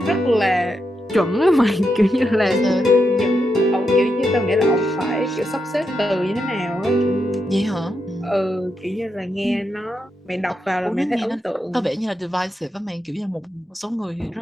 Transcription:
0.00 2.11 G2 medium
0.00 2.13 G3 medium
0.05 2.14 B3 medium
0.05 1.07 D4 medium
0.05 1.06 G4 loud
1.09 1.78 D4 medium
1.09 1.79 A4 loud
1.83 2.48 G4 medium
1.83 2.49 B4 medium
2.18 2.51 G2 medium
2.50 2.84 G3 medium
2.50 2.84 B3 medium
2.50 2.83 A4 medium
2.50 2.83 C5 loud
2.85 3.17 G3 medium
2.85 3.18 B3 medium
2.85 3.17 G4 medium
2.85 3.18 B4 loud
3.19 3.54 G3 medium
3.19 3.54 B3 medium
3.19 3.51 F#4 medium
3.19 3.52 A4 loud
3.55 3.87 G3 medium
3.55 3.87 B3 medium
3.55 3.87 E4 medium
3.55 3.87 G4 loud
3.88 4.20 G3 medium
3.88 4.20 B3 medium
3.88 4.22 G4 medium
3.88 4.22 B4 loud
4.23 4.61 G2 medium
4.23 4.59 F#4 medium
4.23 4.60 A4 loud
4.61 4.99 D#3 medium
4.61 5.00 C4 medium
4.61 4.98 D#4 medium
4.61 4.99 G4 loud
5.00 5.41 D#3 medium
5.00 5.40 C4 medium
5.00 5.41 D#4 loud
5.42 5.86 D#3 medium
5.42 5.86 C4 medium
5.87 6.34 D#3 medium
5.87 6.35 C4 medium
6.35 6.80 D#3 medium
6.35 6.81 C4 medium
6.83 10.60 G2 medium
6.83 10.60 D3 medium
6.83 10.60 B3 medium
6.83 10.60 D4 medium
6.83 10.61 G4 medium

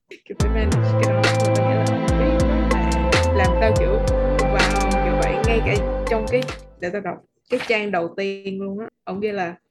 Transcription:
0.40 0.63 A1 loud
0.40 3.73 E3 medium
0.40 3.73 A3 medium
0.40 3.73 C4 medium
0.40 3.73 E4 medium
0.40 1.66 A4 medium
0.40 closed hi-hat medium
0.61 0.71 E2 loud
0.61 0.88 B4 medium
0.72 1.94 A2 loud
0.72 closed hi-hat medium
0.82 1.24 C5 medium
1.03 2.88 D5 medium
1.03 2.04 G5 medium
1.03 cross-stick medium
1.03 closed hi-hat medium
1.24 snare loud
1.24 clap loud
1.24 closed hi-hat medium
1.29 closed hi-hat medium
1.35 closed hi-hat medium
1.40 closed hi-hat medium
1.45 closed hi-hat medium
1.55 2.14 B4 medium
1.55 closed hi-hat medium
1.66 2.49 A4 medium
1.87 closed hi-hat medium
2.08 2.38 A1 loud
2.08 2.35 C5 medium
2.08 closed hi-hat medium
2.29 2.71 B4 medium
2.40 2.83 A1 loud
2.40 closed hi-hat medium
2.50 3.23 A4 medium
2.71 2.98 B4 medium
2.71 3.11 A5 medium
2.71 cross-stick medium
2.71 closed hi-hat medium
2.82 3.11 B1 loud
2.92 3.54 C5 medium
2.92 closed hi-hat loud
3.12 3.43 E2 loud
3.12 3.33 A5 medium
3.12 snare loud
3.12 clap loud
3.12 closed hi-hat medium
3.23 5.43 A4 medium
3.23 closed hi-hat medium
3.34 3.54 B5 medium
3.44 3.67 A1 loud
3.44 closed hi-hat medium
3.55 3.82 C5 medium
3.55 3.75 A5 medium
3.65 3.75 A2 loud
3.76 4.06 G1 loud
3.76 7.08 D3 medium
3.76 7.08 G3 medium
3.76 7.08 B3 medium
3.76 7.08 G4 medium
3.76 4.03 B4 loud
3.76 closed hi-hat medium
3.96 4.91 C5 medium
4.07 5.29 G1 loud
4.07 closed hi-hat medium
4.18 4.59 D5 medium
4.39 6.11 E5 medium
4.39 5.40 G5 loud
4.39 cross-stick medium
4.39 closed hi-hat medium
4.60 5.43 D5 medium
4.60 snare loud
4.60 clap loud
4.60 closed hi-hat medium
4.65 closed hi-hat medium
4.70 closed hi-hat medium
4.76 closed hi-hat medium
4.80 closed hi-hat medium
4.91 5.08 C5 medium
4.91 closed hi-hat medium
5.02 5.71 B4 medium
5.22 closed hi-hat medium
5.43 5.66 G1 loud
5.43 6.27 D5 loud
5.43 closed hi-hat medium
5.65 5.75 D3 loud
5.65 5.92 C5 medium
5.75 6.29 G1 loud
5.75 closed hi-hat medium
5.86 6.13 B4 medium
6.07 6.65 C5 medium
6.07 6.27 A5 medium
6.07 cross-stick medium
6.07 closed hi-hat medium
6.27 6.48 D3 loud
6.27 6.91 D5 medium
6.27 closed hi-hat medium
6.48 6.71 G1 loud
6.48 snare loud
6.48 clap loud
6.48 closed hi-hat medium
6.59 8.64 B4 medium
6.59 closed hi-hat medium
6.70 6.80 A1 loud
6.70 8.42 E5 medium
6.80 7.10 G1 loud
6.80 closed hi-hat medium
6.90 8.76 D5 medium
6.90 7.11 G5 medium
6.90 cross-stick medium
6.90 open hi-hat medium

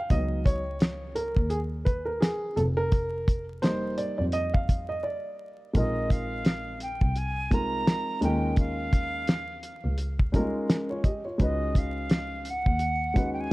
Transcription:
0.00 0.11 F5 medium
0.10 1.33 C#2 medium
0.10 0.59 F#3 medium
0.10 0.60 B3 medium
0.10 0.60 D#4 medium
0.10 0.43 D#5 loud
0.10 kick loud
0.10 closed hi-hat medium
0.45 1.18 C#5 medium
0.45 kick loud
0.45 closed hi-hat medium
0.81 snare loud
0.81 closed hi-hat medium
1.15 1.49 A#4 medium
1.15 closed hi-hat medium
1.36 2.18 D#2 medium
1.36 kick medium
1.50 1.58 G#4 medium
1.50 closed hi-hat medium
1.85 2.07 B4 medium
1.85 kick medium
1.85 closed hi-hat medium
2.05 2.22 A#4 medium
2.21 2.58 G#4 medium
2.21 snare loud
2.21 closed hi-hat loud
2.56 3.93 F1 medium
2.56 2.61 A4 medium
2.56 closed hi-hat medium
2.77 3.44 A#4 loud
2.92 kick loud
2.92 closed hi-hat medium
3.28 kick medium
3.28 closed hi-hat medium
3.62 5.71 G3 medium
3.62 5.71 A#3 medium
3.62 5.71 D#4 medium
3.62 3.99 C5 medium
3.62 snare loud
3.62 closed hi-hat medium
3.98 4.17 D5 medium
3.98 closed hi-hat medium
4.18 5.00 F2 medium
4.18 4.23 D5 medium
4.32 4.52 D#5 medium
4.32 closed hi-hat medium
4.54 4.90 F5 medium
4.54 kick medium
4.69 kick medium
4.69 closed hi-hat medium
4.89 5.04 D#5 medium
5.03 5.70 D5 medium
5.73 6.97 A#1 medium
5.73 6.82 G#3 medium
5.73 6.82 C4 medium
5.73 6.83 D#4 medium
5.73 6.83 F4 medium
5.73 6.83 A#4 medium
5.73 6.13 D#5 medium
5.73 kick loud
5.73 closed hi-hat medium
6.10 6.81 F5 loud
6.10 kick medium
6.10 closed hi-hat medium
6.45 snare loud
6.45 closed hi-hat medium
6.80 7.19 G5 medium
6.80 closed hi-hat medium
7.01 7.83 C2 medium
7.01 kick medium
7.16 7.55 G#5 loud
7.16 closed hi-hat medium
7.51 8.19 G#3 medium
7.51 8.22 C4 medium
7.51 8.21 D#4 medium
7.51 8.22 F4 medium
7.51 8.23 A#4 medium
7.51 8.23 A#5 loud
7.51 kick medium
7.51 closed hi-hat medium
7.87 snare loud
7.87 closed hi-hat loud
8.21 9.57 D#2 medium
8.21 9.35 G#3 medium
8.21 9.36 C#4 medium
8.21 9.36 D#4 medium
8.21 9.37 F4 medium
8.21 9.37 A#4 medium
8.21 8.56 G5 medium
8.21 closed hi-hat medium
8.56 9.95 F5 loud
8.56 kick medium
8.56 closed hi-hat medium
8.93 kick medium
8.93 closed hi-hat medium
9.27 snare loud
9.27 closed hi-hat medium
9.63 closed hi-hat medium
9.84 10.43 C#2 medium
9.98 closed hi-hat medium
10.19 kick medium
10.32 10.40 G3 medium
10.32 10.68 C#4 medium
10.32 10.69 D#4 medium
10.32 10.70 F4 medium
10.32 10.67 A#4 medium
10.32 kick medium
10.32 closed hi-hat medium
10.39 11.18 G#3 medium
10.69 10.89 C#4 soft
10.69 10.88 A#4 medium
10.69 snare loud
10.69 closed hi-hat loud
10.90 11.04 F4 medium
10.90 11.04 C#5 medium
11.04 11.24 G4 medium
11.04 11.24 D#5 medium
11.04 kick medium
11.04 closed hi-hat medium
11.25 11.59 F4 medium
11.25 11.58 C#5 medium
11.38 12.62 C#2 medium
11.38 12.46 G#3 medium
11.38 12.47 C#4 medium
11.38 12.47 D#4 medium
11.38 12.48 F#4 medium
11.38 12.48 B4 medium
11.38 kick loud
11.38 closed hi-hat medium
11.42 11.79 D#5 medium
11.75 12.51 F5 medium
11.75 kick medium
11.75 closed hi-hat medium
12.10 snare loud
12.10 closed hi-hat medium
12.45 closed hi-hat medium
12.49 13.32 F#5 medium
12.66 13.48 D#2 medium
12.66 kick medium
12.79 closed hi-hat medium
13.14 13.52 G#3 medium
13.14 13.52 C#4 medium
13.14 13.52 D#4 medium
13.14 13.52 F#4 medium
13.14 13.52 B4 medium
13.14 kick medium
13.14 closed hi-hat medium
13.33 13.42 G5 medium
13.40 13.52 G#5 medium

